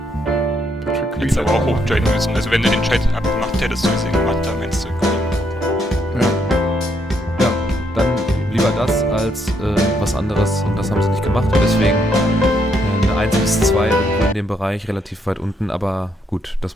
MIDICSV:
0, 0, Header, 1, 6, 480
1, 0, Start_track
1, 0, Key_signature, 0, "minor"
1, 0, Tempo, 593472
1, 1663, Time_signature, 4, 2, 24, 8
1, 11588, End_track
2, 0, Start_track
2, 0, Title_t, "String section"
2, 0, Program_c, 0, 48
2, 9336, Note_on_c, 0, 72, 68
2, 9339, Note_on_c, 0, 69, 77
2, 9339, Note_on_c, 0, 76, 69
2, 9341, Note_on_c, 0, 84, 82
2, 10998, Note_off_c, 0, 72, 0
2, 11000, Note_off_c, 0, 69, 0
2, 11000, Note_off_c, 0, 84, 0
2, 11020, Note_on_c, 0, 74, 70
2, 11023, Note_on_c, 0, 67, 75
2, 11024, Note_on_c, 0, 83, 78
2, 11588, Note_off_c, 0, 67, 0
2, 11588, Note_off_c, 0, 74, 0
2, 11588, Note_off_c, 0, 76, 0
2, 11588, Note_off_c, 0, 83, 0
2, 11588, End_track
3, 0, Start_track
3, 0, Title_t, "Grand piano"
3, 0, Program_c, 1, 0
3, 0, Control_c, 1, 64, 127
3, 0, Note_on_c, 1, 50, 66
3, 0, Note_on_c, 1, 62, 84
3, 0, Note_on_c, 1, 65, 72
3, 0, Note_on_c, 1, 69, 72
3, 0, Note_on_c, 1, 74, 85
3, 82, Note_off_c, 1, 62, 0
3, 84, Note_off_c, 1, 65, 0
3, 85, Note_off_c, 1, 69, 0
3, 88, Note_off_c, 1, 74, 0
3, 185, Note_off_c, 1, 50, 0
3, 208, Note_on_c, 1, 62, 79
3, 213, Note_on_c, 1, 65, 72
3, 219, Note_on_c, 1, 69, 70
3, 222, Note_on_c, 1, 74, 84
3, 602, Note_off_c, 1, 62, 0
3, 605, Note_off_c, 1, 65, 0
3, 608, Note_off_c, 1, 69, 0
3, 609, Note_off_c, 1, 74, 0
3, 699, Note_on_c, 1, 62, 70
3, 702, Note_on_c, 1, 65, 69
3, 707, Note_on_c, 1, 69, 56
3, 711, Note_on_c, 1, 74, 77
3, 1088, Note_off_c, 1, 62, 0
3, 1089, Note_off_c, 1, 65, 0
3, 1092, Note_off_c, 1, 69, 0
3, 1094, Note_off_c, 1, 74, 0
3, 1173, Note_on_c, 1, 62, 72
3, 1181, Note_on_c, 1, 65, 66
3, 1183, Note_on_c, 1, 69, 66
3, 1188, Note_on_c, 1, 72, 80
3, 1565, Note_off_c, 1, 62, 0
3, 1569, Note_off_c, 1, 65, 0
3, 1570, Note_off_c, 1, 69, 0
3, 1573, Note_off_c, 1, 72, 0
3, 1657, Note_on_c, 1, 60, 71
3, 1662, Note_on_c, 1, 64, 64
3, 1665, Note_on_c, 1, 45, 55
3, 1668, Note_on_c, 1, 69, 61
3, 1671, Note_on_c, 1, 72, 78
3, 1674, Control_c, 1, 64, 0
3, 1828, Control_c, 1, 64, 127
3, 2047, Note_off_c, 1, 60, 0
3, 2050, Note_off_c, 1, 64, 0
3, 2053, Note_off_c, 1, 69, 0
3, 2054, Note_off_c, 1, 72, 0
3, 2138, Note_on_c, 1, 60, 74
3, 2143, Note_on_c, 1, 64, 70
3, 2145, Note_on_c, 1, 69, 70
3, 2152, Note_on_c, 1, 72, 81
3, 2352, Note_off_c, 1, 45, 0
3, 2528, Note_off_c, 1, 60, 0
3, 2530, Note_off_c, 1, 64, 0
3, 2531, Note_off_c, 1, 69, 0
3, 2535, Note_off_c, 1, 72, 0
3, 2618, Note_on_c, 1, 60, 68
3, 2622, Note_on_c, 1, 64, 66
3, 2625, Note_on_c, 1, 69, 64
3, 2630, Note_on_c, 1, 72, 78
3, 3008, Note_off_c, 1, 60, 0
3, 3010, Note_off_c, 1, 64, 0
3, 3012, Note_off_c, 1, 69, 0
3, 3014, Note_off_c, 1, 72, 0
3, 3098, Note_on_c, 1, 60, 74
3, 3101, Note_on_c, 1, 64, 66
3, 3106, Note_on_c, 1, 69, 66
3, 3112, Note_on_c, 1, 72, 77
3, 3330, Note_off_c, 1, 64, 0
3, 3339, Note_on_c, 1, 62, 77
3, 3341, Note_off_c, 1, 60, 0
3, 3342, Note_on_c, 1, 64, 76
3, 3345, Note_off_c, 1, 69, 0
3, 3345, Note_on_c, 1, 52, 69
3, 3348, Note_off_c, 1, 72, 0
3, 3348, Note_on_c, 1, 67, 77
3, 3350, Note_on_c, 1, 71, 88
3, 3355, Control_c, 1, 64, 0
3, 3489, Control_c, 1, 64, 127
3, 3929, Note_off_c, 1, 62, 0
3, 3930, Note_off_c, 1, 64, 0
3, 3934, Note_off_c, 1, 67, 0
3, 3935, Note_off_c, 1, 71, 0
3, 4032, Note_off_c, 1, 52, 0
3, 4054, Note_on_c, 1, 62, 75
3, 4061, Note_on_c, 1, 64, 75
3, 4062, Note_on_c, 1, 67, 64
3, 4070, Note_on_c, 1, 71, 90
3, 4446, Note_off_c, 1, 62, 0
3, 4450, Note_off_c, 1, 64, 0
3, 4450, Note_off_c, 1, 67, 0
3, 4454, Note_off_c, 1, 71, 0
3, 4534, Note_on_c, 1, 62, 68
3, 4539, Note_on_c, 1, 64, 57
3, 4542, Note_on_c, 1, 65, 53
3, 4549, Note_on_c, 1, 71, 85
3, 4596, Note_on_c, 1, 67, 64
3, 4602, Note_off_c, 1, 65, 0
3, 4926, Note_off_c, 1, 62, 0
3, 4928, Note_off_c, 1, 64, 0
3, 4933, Note_off_c, 1, 71, 0
3, 4957, Note_off_c, 1, 67, 0
3, 5013, Note_on_c, 1, 62, 74
3, 5019, Note_on_c, 1, 64, 72
3, 5022, Note_on_c, 1, 67, 67
3, 5029, Note_on_c, 1, 71, 75
3, 5246, Note_off_c, 1, 64, 0
3, 5251, Note_on_c, 1, 60, 81
3, 5258, Note_off_c, 1, 62, 0
3, 5258, Note_on_c, 1, 64, 74
3, 5261, Note_on_c, 1, 52, 69
3, 5262, Note_on_c, 1, 69, 78
3, 5263, Note_off_c, 1, 67, 0
3, 5266, Note_off_c, 1, 71, 0
3, 5266, Note_on_c, 1, 72, 91
3, 5273, Control_c, 1, 64, 0
3, 5414, Control_c, 1, 64, 127
3, 5845, Note_off_c, 1, 60, 0
3, 5848, Note_off_c, 1, 64, 0
3, 5850, Note_off_c, 1, 69, 0
3, 5852, Note_off_c, 1, 72, 0
3, 5950, Note_off_c, 1, 52, 0
3, 5970, Note_on_c, 1, 60, 82
3, 5974, Note_on_c, 1, 64, 73
3, 5980, Note_on_c, 1, 69, 68
3, 5983, Note_on_c, 1, 72, 91
3, 6363, Note_off_c, 1, 60, 0
3, 6366, Note_off_c, 1, 64, 0
3, 6368, Note_off_c, 1, 69, 0
3, 6370, Note_off_c, 1, 72, 0
3, 6447, Note_on_c, 1, 60, 67
3, 6455, Note_on_c, 1, 64, 64
3, 6457, Note_on_c, 1, 69, 69
3, 6464, Note_on_c, 1, 72, 81
3, 6842, Note_off_c, 1, 60, 0
3, 6846, Note_off_c, 1, 64, 0
3, 6847, Note_off_c, 1, 69, 0
3, 6850, Note_off_c, 1, 72, 0
3, 6933, Note_on_c, 1, 60, 70
3, 6936, Note_on_c, 1, 64, 66
3, 6943, Note_on_c, 1, 69, 64
3, 6948, Note_on_c, 1, 72, 72
3, 7175, Note_off_c, 1, 69, 0
3, 7176, Note_on_c, 1, 62, 80
3, 7178, Note_off_c, 1, 60, 0
3, 7179, Note_off_c, 1, 64, 0
3, 7181, Note_on_c, 1, 65, 76
3, 7183, Note_on_c, 1, 50, 61
3, 7186, Note_off_c, 1, 72, 0
3, 7187, Note_on_c, 1, 69, 73
3, 7190, Note_on_c, 1, 74, 87
3, 7194, Control_c, 1, 64, 0
3, 7341, Control_c, 1, 64, 127
3, 7767, Note_off_c, 1, 62, 0
3, 7769, Note_off_c, 1, 65, 0
3, 7772, Note_off_c, 1, 69, 0
3, 7773, Note_off_c, 1, 74, 0
3, 7870, Note_off_c, 1, 50, 0
3, 7892, Note_on_c, 1, 62, 76
3, 7897, Note_on_c, 1, 65, 73
3, 7900, Note_on_c, 1, 69, 69
3, 7902, Note_on_c, 1, 74, 92
3, 8284, Note_off_c, 1, 62, 0
3, 8286, Note_off_c, 1, 65, 0
3, 8288, Note_off_c, 1, 69, 0
3, 8289, Note_off_c, 1, 74, 0
3, 8371, Note_on_c, 1, 62, 73
3, 8375, Note_on_c, 1, 67, 66
3, 8376, Note_on_c, 1, 43, 63
3, 8379, Note_on_c, 1, 69, 64
3, 8382, Note_on_c, 1, 71, 76
3, 8393, Control_c, 1, 64, 0
3, 8512, Control_c, 1, 64, 127
3, 8763, Note_off_c, 1, 62, 0
3, 8765, Note_off_c, 1, 67, 0
3, 8767, Note_off_c, 1, 69, 0
3, 8769, Note_off_c, 1, 71, 0
3, 8854, Note_on_c, 1, 62, 66
3, 8857, Note_on_c, 1, 67, 59
3, 8863, Note_on_c, 1, 69, 68
3, 8866, Note_on_c, 1, 71, 73
3, 9066, Note_off_c, 1, 43, 0
3, 9075, Note_off_c, 1, 69, 0
3, 9087, Note_on_c, 1, 69, 70
3, 9107, Note_on_c, 1, 57, 60
3, 9244, Note_off_c, 1, 62, 0
3, 9246, Note_off_c, 1, 67, 0
3, 9250, Note_off_c, 1, 71, 0
3, 9325, Note_on_c, 1, 72, 101
3, 9326, Note_off_c, 1, 57, 0
3, 9334, Note_on_c, 1, 52, 54
3, 9338, Note_on_c, 1, 57, 49
3, 9341, Note_off_c, 1, 69, 0
3, 9341, Note_on_c, 1, 60, 80
3, 9350, Control_c, 1, 64, 0
3, 9471, Control_c, 1, 64, 127
3, 9565, Note_off_c, 1, 60, 0
3, 9566, Note_on_c, 1, 74, 105
3, 9580, Note_off_c, 1, 72, 0
3, 9584, Note_on_c, 1, 62, 76
3, 9803, Note_on_c, 1, 72, 96
3, 9805, Note_off_c, 1, 62, 0
3, 9820, Note_off_c, 1, 74, 0
3, 9821, Note_on_c, 1, 60, 72
3, 10029, Note_off_c, 1, 72, 0
3, 10041, Note_on_c, 1, 72, 101
3, 10043, Note_off_c, 1, 60, 0
3, 10056, Note_on_c, 1, 60, 69
3, 10737, Note_off_c, 1, 72, 0
3, 10744, Note_off_c, 1, 60, 0
3, 10981, Note_off_c, 1, 52, 0
3, 10984, Note_off_c, 1, 57, 0
3, 11010, Note_on_c, 1, 67, 87
3, 11025, Note_on_c, 1, 55, 73
3, 11027, Control_c, 1, 64, 0
3, 11167, Control_c, 1, 64, 127
3, 11244, Note_off_c, 1, 55, 0
3, 11245, Note_on_c, 1, 71, 109
3, 11260, Note_off_c, 1, 67, 0
3, 11260, Note_on_c, 1, 59, 75
3, 11473, Note_off_c, 1, 71, 0
3, 11481, Note_off_c, 1, 59, 0
3, 11488, Note_on_c, 1, 74, 93
3, 11498, Note_on_c, 1, 62, 69
3, 11588, Note_off_c, 1, 62, 0
3, 11588, Note_off_c, 1, 74, 0
3, 11588, End_track
4, 0, Start_track
4, 0, Title_t, "Steel-string acoustic guitar"
4, 0, Program_c, 2, 25
4, 9334, Note_on_c, 2, 45, 81
4, 9337, Note_on_c, 2, 52, 76
4, 9341, Note_on_c, 2, 57, 86
4, 9342, Note_on_c, 2, 60, 84
4, 9343, Note_on_c, 2, 64, 105
4, 9347, Note_on_c, 2, 69, 100
4, 9569, Note_off_c, 2, 69, 0
4, 9575, Note_off_c, 2, 64, 0
4, 9577, Note_off_c, 2, 45, 0
4, 9578, Note_on_c, 2, 69, 54
4, 9579, Note_off_c, 2, 52, 0
4, 9580, Note_off_c, 2, 57, 0
4, 9581, Note_off_c, 2, 60, 0
4, 9585, Note_on_c, 2, 64, 49
4, 9590, Note_on_c, 2, 60, 46
4, 9594, Note_on_c, 2, 57, 46
4, 9813, Note_off_c, 2, 57, 0
4, 9815, Note_off_c, 2, 60, 0
4, 9815, Note_on_c, 2, 45, 78
4, 9818, Note_off_c, 2, 64, 0
4, 9819, Note_off_c, 2, 69, 0
4, 9820, Note_on_c, 2, 52, 78
4, 9823, Note_on_c, 2, 57, 89
4, 9825, Note_on_c, 2, 60, 84
4, 9827, Note_on_c, 2, 64, 82
4, 9830, Note_on_c, 2, 69, 101
4, 10045, Note_off_c, 2, 69, 0
4, 10053, Note_off_c, 2, 64, 0
4, 10055, Note_on_c, 2, 69, 58
4, 10057, Note_off_c, 2, 45, 0
4, 10058, Note_off_c, 2, 60, 0
4, 10059, Note_off_c, 2, 52, 0
4, 10061, Note_off_c, 2, 57, 0
4, 10063, Note_on_c, 2, 64, 59
4, 10068, Note_on_c, 2, 60, 54
4, 10073, Note_on_c, 2, 57, 45
4, 10284, Note_off_c, 2, 57, 0
4, 10290, Note_off_c, 2, 60, 0
4, 10294, Note_on_c, 2, 57, 66
4, 10297, Note_off_c, 2, 64, 0
4, 10297, Note_off_c, 2, 69, 0
4, 10300, Note_on_c, 2, 60, 66
4, 10307, Note_on_c, 2, 64, 70
4, 10312, Note_on_c, 2, 69, 81
4, 10521, Note_off_c, 2, 69, 0
4, 10529, Note_off_c, 2, 64, 0
4, 10531, Note_on_c, 2, 69, 57
4, 10535, Note_off_c, 2, 60, 0
4, 10536, Note_off_c, 2, 57, 0
4, 10539, Note_on_c, 2, 64, 58
4, 10545, Note_on_c, 2, 60, 51
4, 10550, Note_on_c, 2, 57, 48
4, 10769, Note_off_c, 2, 57, 0
4, 10771, Note_off_c, 2, 60, 0
4, 10772, Note_on_c, 2, 45, 70
4, 10773, Note_off_c, 2, 64, 0
4, 10774, Note_off_c, 2, 69, 0
4, 10775, Note_on_c, 2, 52, 77
4, 10779, Note_on_c, 2, 57, 90
4, 10781, Note_on_c, 2, 60, 90
4, 10782, Note_on_c, 2, 64, 79
4, 10786, Note_on_c, 2, 69, 84
4, 11008, Note_off_c, 2, 69, 0
4, 11010, Note_off_c, 2, 64, 0
4, 11011, Note_on_c, 2, 71, 61
4, 11015, Note_off_c, 2, 45, 0
4, 11016, Note_off_c, 2, 52, 0
4, 11018, Note_off_c, 2, 57, 0
4, 11019, Note_off_c, 2, 60, 0
4, 11020, Note_on_c, 2, 64, 53
4, 11028, Note_on_c, 2, 62, 49
4, 11250, Note_off_c, 2, 62, 0
4, 11251, Note_off_c, 2, 64, 0
4, 11252, Note_on_c, 2, 52, 80
4, 11254, Note_off_c, 2, 71, 0
4, 11256, Note_on_c, 2, 55, 99
4, 11259, Note_on_c, 2, 62, 84
4, 11261, Note_on_c, 2, 64, 93
4, 11265, Note_on_c, 2, 71, 101
4, 11481, Note_off_c, 2, 71, 0
4, 11490, Note_off_c, 2, 64, 0
4, 11491, Note_on_c, 2, 71, 56
4, 11494, Note_off_c, 2, 52, 0
4, 11496, Note_off_c, 2, 55, 0
4, 11497, Note_off_c, 2, 62, 0
4, 11500, Note_on_c, 2, 64, 47
4, 11508, Note_on_c, 2, 62, 43
4, 11588, Note_off_c, 2, 62, 0
4, 11588, Note_off_c, 2, 64, 0
4, 11588, Note_off_c, 2, 71, 0
4, 11588, End_track
5, 0, Start_track
5, 0, Title_t, "Fingered electric bass"
5, 0, Program_c, 3, 33
5, 0, Note_on_c, 3, 38, 71
5, 82, Note_off_c, 3, 38, 0
5, 112, Note_on_c, 3, 38, 70
5, 212, Note_off_c, 3, 38, 0
5, 217, Note_on_c, 3, 38, 93
5, 804, Note_off_c, 3, 38, 0
5, 941, Note_on_c, 3, 38, 62
5, 1165, Note_off_c, 3, 38, 0
5, 1177, Note_on_c, 3, 40, 72
5, 1403, Note_off_c, 3, 40, 0
5, 1424, Note_on_c, 3, 31, 60
5, 1647, Note_off_c, 3, 31, 0
5, 1662, Note_on_c, 3, 33, 86
5, 2011, Note_off_c, 3, 33, 0
5, 2039, Note_on_c, 3, 33, 85
5, 2136, Note_off_c, 3, 33, 0
5, 2145, Note_on_c, 3, 33, 89
5, 2728, Note_off_c, 3, 33, 0
5, 2863, Note_on_c, 3, 35, 72
5, 3086, Note_off_c, 3, 35, 0
5, 3106, Note_on_c, 3, 33, 78
5, 3328, Note_off_c, 3, 33, 0
5, 3344, Note_on_c, 3, 28, 76
5, 3926, Note_off_c, 3, 28, 0
5, 3959, Note_on_c, 3, 28, 74
5, 4057, Note_off_c, 3, 28, 0
5, 4063, Note_on_c, 3, 28, 79
5, 4647, Note_off_c, 3, 28, 0
5, 4783, Note_on_c, 3, 28, 67
5, 5007, Note_off_c, 3, 28, 0
5, 5023, Note_on_c, 3, 31, 84
5, 5247, Note_off_c, 3, 31, 0
5, 5264, Note_on_c, 3, 28, 67
5, 5846, Note_off_c, 3, 28, 0
5, 5880, Note_on_c, 3, 28, 88
5, 5977, Note_off_c, 3, 28, 0
5, 5983, Note_on_c, 3, 28, 88
5, 6567, Note_off_c, 3, 28, 0
5, 6702, Note_on_c, 3, 31, 75
5, 6925, Note_off_c, 3, 31, 0
5, 6943, Note_on_c, 3, 33, 90
5, 7166, Note_off_c, 3, 33, 0
5, 7183, Note_on_c, 3, 38, 69
5, 7764, Note_off_c, 3, 38, 0
5, 7799, Note_on_c, 3, 38, 74
5, 7896, Note_off_c, 3, 38, 0
5, 7904, Note_on_c, 3, 38, 86
5, 8350, Note_off_c, 3, 38, 0
5, 8381, Note_on_c, 3, 31, 90
5, 8604, Note_off_c, 3, 31, 0
5, 8628, Note_on_c, 3, 33, 70
5, 8848, Note_off_c, 3, 33, 0
5, 8867, Note_on_c, 3, 31, 80
5, 9087, Note_off_c, 3, 31, 0
5, 9106, Note_on_c, 3, 31, 77
5, 9326, Note_off_c, 3, 31, 0
5, 9341, Note_on_c, 3, 33, 99
5, 9689, Note_off_c, 3, 33, 0
5, 9719, Note_on_c, 3, 33, 86
5, 10038, Note_off_c, 3, 33, 0
5, 10059, Note_on_c, 3, 35, 72
5, 10407, Note_off_c, 3, 35, 0
5, 10537, Note_on_c, 3, 36, 77
5, 10761, Note_off_c, 3, 36, 0
5, 10782, Note_on_c, 3, 33, 92
5, 11003, Note_off_c, 3, 33, 0
5, 11017, Note_on_c, 3, 28, 83
5, 11588, Note_off_c, 3, 28, 0
5, 11588, End_track
6, 0, Start_track
6, 0, Title_t, "Drums"
6, 1183, Note_on_c, 9, 38, 43
6, 1264, Note_off_c, 9, 38, 0
6, 1316, Note_on_c, 9, 48, 53
6, 1397, Note_off_c, 9, 48, 0
6, 1424, Note_on_c, 9, 45, 67
6, 1505, Note_off_c, 9, 45, 0
6, 1559, Note_on_c, 9, 43, 77
6, 1639, Note_off_c, 9, 43, 0
6, 1663, Note_on_c, 9, 36, 91
6, 1663, Note_on_c, 9, 42, 87
6, 1744, Note_off_c, 9, 36, 0
6, 1744, Note_off_c, 9, 42, 0
6, 1904, Note_on_c, 9, 36, 72
6, 1905, Note_on_c, 9, 42, 54
6, 1985, Note_off_c, 9, 36, 0
6, 1986, Note_off_c, 9, 42, 0
6, 2140, Note_on_c, 9, 42, 71
6, 2143, Note_on_c, 9, 38, 95
6, 2221, Note_off_c, 9, 42, 0
6, 2223, Note_off_c, 9, 38, 0
6, 2382, Note_on_c, 9, 36, 68
6, 2384, Note_on_c, 9, 42, 61
6, 2463, Note_off_c, 9, 36, 0
6, 2465, Note_off_c, 9, 42, 0
6, 2620, Note_on_c, 9, 42, 69
6, 2623, Note_on_c, 9, 36, 61
6, 2701, Note_off_c, 9, 42, 0
6, 2704, Note_off_c, 9, 36, 0
6, 2758, Note_on_c, 9, 38, 34
6, 2839, Note_off_c, 9, 38, 0
6, 2860, Note_on_c, 9, 42, 61
6, 2863, Note_on_c, 9, 36, 71
6, 2941, Note_off_c, 9, 42, 0
6, 2943, Note_off_c, 9, 36, 0
6, 3101, Note_on_c, 9, 42, 71
6, 3106, Note_on_c, 9, 38, 83
6, 3182, Note_off_c, 9, 42, 0
6, 3187, Note_off_c, 9, 38, 0
6, 3345, Note_on_c, 9, 36, 80
6, 3347, Note_on_c, 9, 42, 55
6, 3426, Note_off_c, 9, 36, 0
6, 3428, Note_off_c, 9, 42, 0
6, 3584, Note_on_c, 9, 42, 86
6, 3665, Note_off_c, 9, 42, 0
6, 3826, Note_on_c, 9, 36, 74
6, 3828, Note_on_c, 9, 42, 54
6, 3907, Note_off_c, 9, 36, 0
6, 3909, Note_off_c, 9, 42, 0
6, 4060, Note_on_c, 9, 42, 72
6, 4063, Note_on_c, 9, 38, 80
6, 4141, Note_off_c, 9, 42, 0
6, 4143, Note_off_c, 9, 38, 0
6, 4303, Note_on_c, 9, 36, 69
6, 4306, Note_on_c, 9, 42, 66
6, 4384, Note_off_c, 9, 36, 0
6, 4387, Note_off_c, 9, 42, 0
6, 4543, Note_on_c, 9, 42, 63
6, 4623, Note_off_c, 9, 42, 0
6, 4680, Note_on_c, 9, 38, 31
6, 4761, Note_off_c, 9, 38, 0
6, 4781, Note_on_c, 9, 42, 62
6, 4783, Note_on_c, 9, 36, 78
6, 4862, Note_off_c, 9, 42, 0
6, 4864, Note_off_c, 9, 36, 0
6, 5020, Note_on_c, 9, 42, 69
6, 5025, Note_on_c, 9, 38, 85
6, 5101, Note_off_c, 9, 42, 0
6, 5106, Note_off_c, 9, 38, 0
6, 5264, Note_on_c, 9, 36, 89
6, 5268, Note_on_c, 9, 42, 52
6, 5345, Note_off_c, 9, 36, 0
6, 5349, Note_off_c, 9, 42, 0
6, 5505, Note_on_c, 9, 42, 91
6, 5586, Note_off_c, 9, 42, 0
6, 5745, Note_on_c, 9, 36, 74
6, 5748, Note_on_c, 9, 42, 56
6, 5826, Note_off_c, 9, 36, 0
6, 5829, Note_off_c, 9, 42, 0
6, 5981, Note_on_c, 9, 42, 70
6, 5983, Note_on_c, 9, 38, 89
6, 6062, Note_off_c, 9, 42, 0
6, 6064, Note_off_c, 9, 38, 0
6, 6222, Note_on_c, 9, 36, 64
6, 6226, Note_on_c, 9, 42, 55
6, 6303, Note_off_c, 9, 36, 0
6, 6307, Note_off_c, 9, 42, 0
6, 6463, Note_on_c, 9, 36, 74
6, 6464, Note_on_c, 9, 42, 69
6, 6544, Note_off_c, 9, 36, 0
6, 6544, Note_off_c, 9, 42, 0
6, 6598, Note_on_c, 9, 38, 36
6, 6679, Note_off_c, 9, 38, 0
6, 6699, Note_on_c, 9, 42, 60
6, 6701, Note_on_c, 9, 36, 79
6, 6779, Note_off_c, 9, 42, 0
6, 6782, Note_off_c, 9, 36, 0
6, 6938, Note_on_c, 9, 42, 72
6, 6944, Note_on_c, 9, 38, 95
6, 7019, Note_off_c, 9, 42, 0
6, 7024, Note_off_c, 9, 38, 0
6, 7182, Note_on_c, 9, 36, 81
6, 7183, Note_on_c, 9, 42, 55
6, 7263, Note_off_c, 9, 36, 0
6, 7264, Note_off_c, 9, 42, 0
6, 7421, Note_on_c, 9, 42, 84
6, 7502, Note_off_c, 9, 42, 0
6, 7664, Note_on_c, 9, 36, 78
6, 7666, Note_on_c, 9, 42, 50
6, 7745, Note_off_c, 9, 36, 0
6, 7747, Note_off_c, 9, 42, 0
6, 7900, Note_on_c, 9, 42, 77
6, 7903, Note_on_c, 9, 38, 97
6, 7981, Note_off_c, 9, 42, 0
6, 7984, Note_off_c, 9, 38, 0
6, 8141, Note_on_c, 9, 36, 58
6, 8144, Note_on_c, 9, 42, 62
6, 8222, Note_off_c, 9, 36, 0
6, 8225, Note_off_c, 9, 42, 0
6, 8382, Note_on_c, 9, 36, 66
6, 8382, Note_on_c, 9, 48, 45
6, 8463, Note_off_c, 9, 36, 0
6, 8463, Note_off_c, 9, 48, 0
6, 8622, Note_on_c, 9, 47, 57
6, 8703, Note_off_c, 9, 47, 0
6, 8759, Note_on_c, 9, 47, 56
6, 8840, Note_off_c, 9, 47, 0
6, 8864, Note_on_c, 9, 45, 60
6, 8945, Note_off_c, 9, 45, 0
6, 9106, Note_on_c, 9, 43, 81
6, 9187, Note_off_c, 9, 43, 0
6, 9240, Note_on_c, 9, 43, 72
6, 9321, Note_off_c, 9, 43, 0
6, 9342, Note_on_c, 9, 36, 111
6, 9344, Note_on_c, 9, 49, 99
6, 9423, Note_off_c, 9, 36, 0
6, 9425, Note_off_c, 9, 49, 0
6, 9583, Note_on_c, 9, 36, 81
6, 9585, Note_on_c, 9, 51, 48
6, 9663, Note_off_c, 9, 36, 0
6, 9666, Note_off_c, 9, 51, 0
6, 9816, Note_on_c, 9, 51, 70
6, 9819, Note_on_c, 9, 38, 103
6, 9897, Note_off_c, 9, 51, 0
6, 9900, Note_off_c, 9, 38, 0
6, 10059, Note_on_c, 9, 36, 76
6, 10062, Note_on_c, 9, 51, 58
6, 10140, Note_off_c, 9, 36, 0
6, 10143, Note_off_c, 9, 51, 0
6, 10297, Note_on_c, 9, 51, 63
6, 10299, Note_on_c, 9, 36, 79
6, 10378, Note_off_c, 9, 51, 0
6, 10380, Note_off_c, 9, 36, 0
6, 10535, Note_on_c, 9, 51, 60
6, 10537, Note_on_c, 9, 36, 90
6, 10616, Note_off_c, 9, 51, 0
6, 10618, Note_off_c, 9, 36, 0
6, 10772, Note_on_c, 9, 51, 63
6, 10778, Note_on_c, 9, 38, 98
6, 10853, Note_off_c, 9, 51, 0
6, 10859, Note_off_c, 9, 38, 0
6, 11017, Note_on_c, 9, 36, 92
6, 11018, Note_on_c, 9, 51, 55
6, 11098, Note_off_c, 9, 36, 0
6, 11098, Note_off_c, 9, 51, 0
6, 11255, Note_on_c, 9, 51, 84
6, 11336, Note_off_c, 9, 51, 0
6, 11497, Note_on_c, 9, 36, 80
6, 11497, Note_on_c, 9, 51, 49
6, 11578, Note_off_c, 9, 36, 0
6, 11578, Note_off_c, 9, 51, 0
6, 11588, End_track
0, 0, End_of_file